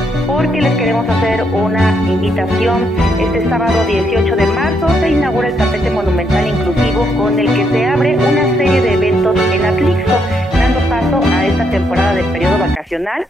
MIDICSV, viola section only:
0, 0, Header, 1, 2, 480
1, 0, Start_track
1, 0, Tempo, 472441
1, 1112, Time_signature, 4, 2, 24, 8
1, 12956, End_track
2, 0, Start_track
2, 0, Title_t, "Viola section"
2, 0, Program_c, 0, 48
2, 0, Note_on_c, 0, 59, 47
2, 0, Note_on_c, 0, 66, 45
2, 129, Note_off_c, 0, 59, 0
2, 131, Note_off_c, 0, 66, 0
2, 139, Note_on_c, 0, 59, 33
2, 142, Note_on_c, 0, 66, 31
2, 220, Note_off_c, 0, 59, 0
2, 224, Note_off_c, 0, 66, 0
2, 381, Note_on_c, 0, 66, 30
2, 384, Note_on_c, 0, 59, 29
2, 463, Note_off_c, 0, 66, 0
2, 465, Note_off_c, 0, 59, 0
2, 625, Note_on_c, 0, 66, 38
2, 626, Note_on_c, 0, 59, 43
2, 851, Note_off_c, 0, 66, 0
2, 852, Note_off_c, 0, 59, 0
2, 871, Note_on_c, 0, 59, 35
2, 874, Note_on_c, 0, 66, 32
2, 952, Note_off_c, 0, 59, 0
2, 955, Note_off_c, 0, 66, 0
2, 1103, Note_on_c, 0, 66, 49
2, 1105, Note_on_c, 0, 57, 48
2, 1330, Note_off_c, 0, 66, 0
2, 1332, Note_off_c, 0, 57, 0
2, 1344, Note_on_c, 0, 57, 30
2, 1345, Note_on_c, 0, 66, 33
2, 1425, Note_off_c, 0, 57, 0
2, 1427, Note_off_c, 0, 66, 0
2, 1581, Note_on_c, 0, 57, 36
2, 1582, Note_on_c, 0, 66, 37
2, 1662, Note_off_c, 0, 57, 0
2, 1663, Note_off_c, 0, 66, 0
2, 1818, Note_on_c, 0, 66, 45
2, 1820, Note_on_c, 0, 57, 47
2, 2045, Note_off_c, 0, 66, 0
2, 2049, Note_off_c, 0, 57, 0
2, 2057, Note_on_c, 0, 66, 28
2, 2065, Note_on_c, 0, 57, 33
2, 2138, Note_off_c, 0, 66, 0
2, 2146, Note_off_c, 0, 57, 0
2, 2302, Note_on_c, 0, 57, 31
2, 2308, Note_on_c, 0, 66, 36
2, 2384, Note_off_c, 0, 57, 0
2, 2389, Note_off_c, 0, 66, 0
2, 2544, Note_on_c, 0, 66, 45
2, 2546, Note_on_c, 0, 57, 44
2, 2766, Note_off_c, 0, 66, 0
2, 2767, Note_off_c, 0, 57, 0
2, 2778, Note_on_c, 0, 66, 36
2, 2779, Note_on_c, 0, 57, 40
2, 2859, Note_off_c, 0, 66, 0
2, 2860, Note_off_c, 0, 57, 0
2, 3025, Note_on_c, 0, 67, 44
2, 3029, Note_on_c, 0, 55, 47
2, 3251, Note_off_c, 0, 67, 0
2, 3254, Note_off_c, 0, 55, 0
2, 3271, Note_on_c, 0, 55, 34
2, 3271, Note_on_c, 0, 67, 30
2, 3352, Note_off_c, 0, 55, 0
2, 3353, Note_off_c, 0, 67, 0
2, 3507, Note_on_c, 0, 67, 38
2, 3510, Note_on_c, 0, 55, 32
2, 3589, Note_off_c, 0, 67, 0
2, 3592, Note_off_c, 0, 55, 0
2, 3736, Note_on_c, 0, 67, 48
2, 3738, Note_on_c, 0, 55, 45
2, 3965, Note_off_c, 0, 55, 0
2, 3966, Note_off_c, 0, 67, 0
2, 3977, Note_on_c, 0, 55, 38
2, 3978, Note_on_c, 0, 67, 31
2, 4059, Note_off_c, 0, 55, 0
2, 4060, Note_off_c, 0, 67, 0
2, 4224, Note_on_c, 0, 67, 36
2, 4226, Note_on_c, 0, 55, 33
2, 4305, Note_off_c, 0, 67, 0
2, 4308, Note_off_c, 0, 55, 0
2, 4467, Note_on_c, 0, 55, 44
2, 4468, Note_on_c, 0, 67, 47
2, 4692, Note_off_c, 0, 55, 0
2, 4693, Note_off_c, 0, 67, 0
2, 4716, Note_on_c, 0, 55, 35
2, 4718, Note_on_c, 0, 67, 44
2, 4798, Note_off_c, 0, 55, 0
2, 4799, Note_off_c, 0, 67, 0
2, 4951, Note_on_c, 0, 66, 45
2, 4953, Note_on_c, 0, 57, 48
2, 5174, Note_off_c, 0, 66, 0
2, 5176, Note_off_c, 0, 57, 0
2, 5199, Note_on_c, 0, 57, 37
2, 5202, Note_on_c, 0, 66, 36
2, 5280, Note_off_c, 0, 57, 0
2, 5283, Note_off_c, 0, 66, 0
2, 5439, Note_on_c, 0, 66, 38
2, 5442, Note_on_c, 0, 57, 33
2, 5520, Note_off_c, 0, 66, 0
2, 5523, Note_off_c, 0, 57, 0
2, 5683, Note_on_c, 0, 66, 55
2, 5684, Note_on_c, 0, 57, 46
2, 5901, Note_off_c, 0, 57, 0
2, 5901, Note_off_c, 0, 66, 0
2, 5923, Note_on_c, 0, 57, 36
2, 5927, Note_on_c, 0, 66, 37
2, 6004, Note_off_c, 0, 57, 0
2, 6008, Note_off_c, 0, 66, 0
2, 6162, Note_on_c, 0, 57, 31
2, 6167, Note_on_c, 0, 66, 38
2, 6243, Note_off_c, 0, 57, 0
2, 6249, Note_off_c, 0, 66, 0
2, 6397, Note_on_c, 0, 66, 57
2, 6398, Note_on_c, 0, 57, 49
2, 6618, Note_off_c, 0, 57, 0
2, 6618, Note_off_c, 0, 66, 0
2, 6637, Note_on_c, 0, 66, 44
2, 6639, Note_on_c, 0, 57, 38
2, 6718, Note_off_c, 0, 66, 0
2, 6720, Note_off_c, 0, 57, 0
2, 6870, Note_on_c, 0, 66, 48
2, 6875, Note_on_c, 0, 59, 56
2, 7094, Note_off_c, 0, 66, 0
2, 7097, Note_off_c, 0, 59, 0
2, 7114, Note_on_c, 0, 66, 38
2, 7117, Note_on_c, 0, 59, 33
2, 7195, Note_off_c, 0, 66, 0
2, 7198, Note_off_c, 0, 59, 0
2, 7348, Note_on_c, 0, 59, 39
2, 7351, Note_on_c, 0, 66, 41
2, 7429, Note_off_c, 0, 59, 0
2, 7433, Note_off_c, 0, 66, 0
2, 7581, Note_on_c, 0, 59, 62
2, 7586, Note_on_c, 0, 66, 66
2, 7809, Note_off_c, 0, 59, 0
2, 7812, Note_off_c, 0, 66, 0
2, 7821, Note_on_c, 0, 59, 39
2, 7822, Note_on_c, 0, 66, 40
2, 7902, Note_off_c, 0, 59, 0
2, 7904, Note_off_c, 0, 66, 0
2, 8068, Note_on_c, 0, 59, 43
2, 8072, Note_on_c, 0, 66, 41
2, 8149, Note_off_c, 0, 59, 0
2, 8154, Note_off_c, 0, 66, 0
2, 8309, Note_on_c, 0, 59, 56
2, 8313, Note_on_c, 0, 66, 55
2, 8533, Note_off_c, 0, 59, 0
2, 8536, Note_off_c, 0, 66, 0
2, 8552, Note_on_c, 0, 59, 40
2, 8556, Note_on_c, 0, 66, 49
2, 8633, Note_off_c, 0, 59, 0
2, 8637, Note_off_c, 0, 66, 0
2, 8791, Note_on_c, 0, 69, 54
2, 8793, Note_on_c, 0, 57, 64
2, 9014, Note_off_c, 0, 69, 0
2, 9016, Note_off_c, 0, 57, 0
2, 9029, Note_on_c, 0, 69, 45
2, 9032, Note_on_c, 0, 57, 45
2, 9110, Note_off_c, 0, 69, 0
2, 9113, Note_off_c, 0, 57, 0
2, 9271, Note_on_c, 0, 69, 43
2, 9277, Note_on_c, 0, 57, 42
2, 9352, Note_off_c, 0, 69, 0
2, 9358, Note_off_c, 0, 57, 0
2, 9505, Note_on_c, 0, 69, 67
2, 9507, Note_on_c, 0, 57, 61
2, 9731, Note_off_c, 0, 69, 0
2, 9732, Note_off_c, 0, 57, 0
2, 9749, Note_on_c, 0, 57, 47
2, 9752, Note_on_c, 0, 69, 44
2, 9830, Note_off_c, 0, 57, 0
2, 9833, Note_off_c, 0, 69, 0
2, 9980, Note_on_c, 0, 69, 44
2, 9982, Note_on_c, 0, 57, 46
2, 10062, Note_off_c, 0, 69, 0
2, 10063, Note_off_c, 0, 57, 0
2, 10220, Note_on_c, 0, 69, 54
2, 10222, Note_on_c, 0, 57, 62
2, 10449, Note_off_c, 0, 69, 0
2, 10450, Note_off_c, 0, 57, 0
2, 10464, Note_on_c, 0, 69, 48
2, 10466, Note_on_c, 0, 57, 47
2, 10545, Note_off_c, 0, 69, 0
2, 10547, Note_off_c, 0, 57, 0
2, 10699, Note_on_c, 0, 59, 61
2, 10706, Note_on_c, 0, 67, 65
2, 10928, Note_off_c, 0, 59, 0
2, 10932, Note_off_c, 0, 67, 0
2, 10947, Note_on_c, 0, 59, 42
2, 10950, Note_on_c, 0, 67, 43
2, 11028, Note_off_c, 0, 59, 0
2, 11031, Note_off_c, 0, 67, 0
2, 11189, Note_on_c, 0, 59, 43
2, 11190, Note_on_c, 0, 67, 45
2, 11270, Note_off_c, 0, 59, 0
2, 11271, Note_off_c, 0, 67, 0
2, 11414, Note_on_c, 0, 59, 59
2, 11420, Note_on_c, 0, 67, 57
2, 11646, Note_off_c, 0, 59, 0
2, 11649, Note_off_c, 0, 67, 0
2, 11663, Note_on_c, 0, 59, 41
2, 11664, Note_on_c, 0, 67, 41
2, 11744, Note_off_c, 0, 59, 0
2, 11745, Note_off_c, 0, 67, 0
2, 11913, Note_on_c, 0, 67, 37
2, 11917, Note_on_c, 0, 59, 42
2, 11995, Note_off_c, 0, 67, 0
2, 11999, Note_off_c, 0, 59, 0
2, 12152, Note_on_c, 0, 67, 54
2, 12154, Note_on_c, 0, 59, 49
2, 12375, Note_off_c, 0, 67, 0
2, 12376, Note_off_c, 0, 59, 0
2, 12394, Note_on_c, 0, 67, 41
2, 12401, Note_on_c, 0, 59, 38
2, 12475, Note_off_c, 0, 67, 0
2, 12482, Note_off_c, 0, 59, 0
2, 12633, Note_on_c, 0, 54, 43
2, 12636, Note_on_c, 0, 66, 51
2, 12851, Note_off_c, 0, 54, 0
2, 12854, Note_off_c, 0, 66, 0
2, 12863, Note_on_c, 0, 54, 37
2, 12866, Note_on_c, 0, 66, 36
2, 12945, Note_off_c, 0, 54, 0
2, 12947, Note_off_c, 0, 66, 0
2, 12956, End_track
0, 0, End_of_file